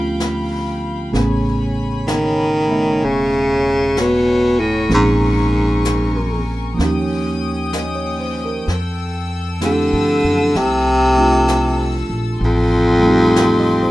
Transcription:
Already playing: D2 F3 A3 B3 C#4 D4 F4 G4 F5 G5 B5
0.20 brush sweep, snare, hi-hat pedal
1.12 A1 C#3 A3 B3 C#4 G#4 C#5 G#5 B5, brush sweep, snare
2.08 D#3, brush sweep, snare, hi-hat pedal
2.68 A3 B3 E5
3.02 E1 C#3 C#6, brush sweep
3.97 B2, brush sweep, snare, hi-hat pedal
4.60 A2
4.89 A#1 F3 A#3 C4 C#4 G#4 A#4, brush sweep, snare
4.94 G#2
5.85 brush sweep, snare, hi-hat pedal
6.74 F3 A#3
6.79 D#2 C#4 D#4 G5 D#6, brush sweep, snare
6.84 G4
7.73 D#5, brush sweep, snare, hi-hat pedal
7.96 C#5
8.20 C5
8.45 A#4
8.67 F2 A4 E6, brush sweep, snare
9.61 F3 A3 C4 E4 G4, brush sweep, snare, hi-hat pedal
9.65 D3
9.93 G2
10.24 F#2
10.55 C2 C3 A5, brush sweep, snare
11.16 A3 D4 F4
11.48 brush sweep, snare, hi-hat pedal
12.10 A#1
12.41 A1 D#5 G5 C6, brush sweep
12.45 F2
12.99 G3 A3
13.05 C4 D#4
13.10 G4
13.36 F5, brush sweep, snare, hi-hat pedal
13.60 D#5
13.83 C5

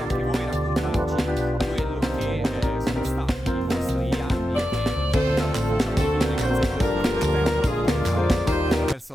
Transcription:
Already playing: F4 G4 D5
0.10 B1 B2 B3 D4 F4 G4, kick, closed hi-hat
0.34 B3 D4 F4 G4 A4 D5, snare, closed hi-hat
0.52 D2, closed hi-hat
0.76 F3 A3 B3 D4 F4 A4 B4, snare, closed hi-hat
0.93 D#2 B3 D4 F4 A4, kick, closed hi-hat
1.18 D2, snare, closed hi-hat
1.27 B3 D4 F4 G4
1.36 B1, closed hi-hat
1.60 B3 D4 F4 G4, kick, snare, closed hi-hat
1.78 C2 C3 C4 D#4 G4 A#4, kick, closed hi-hat
2.02 D#3 A#3 C4 D4 D#4 G4 C5, snare, closed hi-hat
2.20 G1, closed hi-hat
2.44 C4 D#4 G4 C5, snare, closed hi-hat
2.62 A1 C4 D#4 G4 A#4, kick, closed hi-hat
2.87 A#1 D#3 A#3 D4, snare, closed hi-hat
2.95 C4 D#4 G4 A#4
3.04 C2 A#4, closed hi-hat
3.29 C5, kick, snare, closed hi-hat
3.46 F1 F3 A#3 C4 F4 A#4 C5, kick, closed hi-hat
3.70 C4 F4 A#4 D#5, snare, closed hi-hat
3.88 C2, closed hi-hat
4.12 C4 F4 A#4 C5, snare, closed hi-hat
4.29 F1 F3 A3 C4 F4 A4 C5, kick, snare
4.54 F4 A4 D5, snare
4.71 A1 D5, snare
4.86 snare
4.96 C#2 C5
5.13 D2 D3 A3 C4 D4 F4 A4 C5, kick, crash, tambourine
5.37 A3 C4 D4 F4 A4, snare, closed hi-hat, tambourine
5.55 A1, clap, closed hi-hat, tambourine
5.79 A3 C4 D4 F4 G4, snare, closed hi-hat, tambourine
5.97 D2 D3 A#3 C4 F#4 A4, kick, closed hi-hat, tambourine
6.20 A#3 C4 D4 F#4 A4 C5, snare, closed hi-hat, tambourine
6.38 A#1 F#4 A4 C5, clap, closed hi-hat, tambourine
6.49 A#3 C4 D4 F#4 C5
6.63 F#1, kick, snare, closed hi-hat, tambourine
6.79 G1 G2 F3 G3 A#3 D4 F4 G4 A4 A#4, kick, closed hi-hat, tambourine
7.03 A#3 D4 F4 G4 A4, snare, closed hi-hat, tambourine
7.22 D2, clap, closed hi-hat, tambourine
7.45 A#3 D4 F4 G4 A#4, snare, closed hi-hat, tambourine
7.63 A#1 A#2 D3 G#3 D4 F4 G#4, kick, closed hi-hat, tambourine
7.86 D2 A#3 D4 F4 G#4 A#4 D5, snare, closed hi-hat, tambourine
8.05 F2, clap, closed hi-hat, tambourine
8.17 A#3 D4 F4 G#4 C5
8.30 kick, snare, closed hi-hat, tambourine
8.46 D#2 D#3 G3 D4 D#4 F4 G4 A#4 C5, kick, closed hi-hat, tambourine
8.71 D4 D#4 F4 G4 A#4, snare, closed hi-hat, tambourine
8.89 C2, clap, closed hi-hat, tambourine

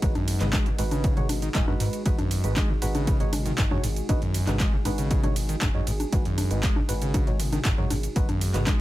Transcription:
Already playing: G#3 D#4 F#4 B4
0.02 G#1 G#2 G#3 D#4 F#4 B4, kick, closed hi-hat, ride, shaker
0.15 F#2, closed hi-hat, high conga
0.28 open hi-hat, ride, shaker
0.41 G#1 G#2 G#3 D#4 F#4 B4, clap, closed hi-hat, mid tom, shaker
0.53 G#3, kick, clap, closed hi-hat, ride, high conga, shaker
0.66 G#2, closed hi-hat
0.79 G#1 G#2 G#3 D#4 F#4 B4, open hi-hat, ride, shaker
0.91 C#3, closed hi-hat, high conga, shaker
1.04 kick, closed hi-hat, ride, shaker
1.17 G#1 G#2 G#3 D#4 F#4 C#5, closed hi-hat, mid tom
1.29 open hi-hat, ride, high conga, shaker
1.42 D#3, closed hi-hat, shaker
1.55 D#1 G#2 G#3 D#4 F#4 G#4, kick, clap, closed hi-hat, ride, shaker
1.68 F#2 G#3 D#4 F#4 B4, high conga
1.80 G#2, open hi-hat, ride, shaker
1.93 closed hi-hat, shaker
2.06 G#1 G#2 G#3 D#4 F#4 G#4 B4, kick, closed hi-hat, ride, shaker
2.19 F#2, closed hi-hat, high conga
2.31 open hi-hat, ride, shaker
2.44 G#1 G#2 G#3 D#4 F#4 B4, closed hi-hat, shaker
2.56 G#3, kick, clap, closed hi-hat, ride, high conga, shaker
2.69 G#2
2.82 G#1 G#2 G#3 D#4 F#4 B4, open hi-hat, ride, shaker
2.95 C#3, closed hi-hat, high conga, shaker
3.07 kick, closed hi-hat, ride, shaker
3.20 G#1 G#2 G#3 D#4 F#4 C#5, closed hi-hat
3.33 open hi-hat, mid tom, ride, high conga, shaker
3.46 D#3, closed hi-hat, mid tom, shaker
3.58 F#1 G#2, kick, clap, closed hi-hat, ride, shaker
3.71 F#2 G#3 D#4 F#4 C#5, mid tom, high conga
3.84 G#1 G#2, open hi-hat, ride, shaker
3.96 closed hi-hat, shaker
4.09 G#1 G#2 G#3 D#4 F#4 B4, kick, closed hi-hat, ride, high conga, shaker
4.22 F#2, closed hi-hat
4.34 open hi-hat, ride, shaker
4.47 G#1 G#2 G#3 D#4 F#4 B4, clap, closed hi-hat, mid tom, high conga, shaker
4.60 G#3, kick, clap, closed hi-hat, ride, shaker
4.73 G#2
4.85 G#1 G#2 G#3 D#4 F#4 B4, open hi-hat, ride, high conga, shaker
4.98 C#3, closed hi-hat, shaker
5.11 kick, closed hi-hat, ride, shaker
5.23 G#1 G#2 G#3 D#4 F#4 C#5, closed hi-hat, mid tom, high conga
5.36 open hi-hat, ride, shaker
5.49 D#3, closed hi-hat, shaker
5.61 F#1 G#2, kick, clap, closed hi-hat, ride, high conga, shaker
5.74 F#2 G#3 D#4 F#4 C#5
5.87 G#1 G#2, open hi-hat, ride, shaker
6.00 closed hi-hat, high conga, shaker
6.12 G#1 G#2 G#3 D#4 F#4 B4, kick, closed hi-hat, ride, shaker
6.25 F#2, closed hi-hat
6.38 open hi-hat, ride, high conga, shaker
6.51 G#1 G#2 G#3 D#4 F#4 B4, closed hi-hat, shaker
6.63 G#3, kick, clap, closed hi-hat, ride, shaker
6.76 G#2, high conga
6.89 G#1 G#2 G#3 D#4 F#4 B4, open hi-hat, ride, shaker
7.02 C#3, closed hi-hat, shaker
7.14 kick, closed hi-hat, ride, high conga, shaker
7.27 G#1 G#2 G#3 D#4 F#4 C#5, closed hi-hat
7.40 open hi-hat, mid tom, ride, shaker
7.53 D#3, closed hi-hat, mid tom, high conga, shaker
7.65 F#1 G#2, kick, clap, closed hi-hat, ride, shaker
7.78 F#2 G#3 D#4 F#4 C#5, mid tom
7.90 G#1 G#2, open hi-hat, ride, high conga, shaker
8.03 closed hi-hat, shaker
8.16 G#1 G#2 G#3 D#4 F#4 B4, kick, closed hi-hat, ride, shaker
8.29 F#2, closed hi-hat, high conga
8.41 open hi-hat, ride, shaker
8.54 G#1 G#2 G#3 D#4 F#4 B4, clap, closed hi-hat, mid tom, shaker
8.67 G#3, kick, clap, closed hi-hat, ride, high conga, shaker

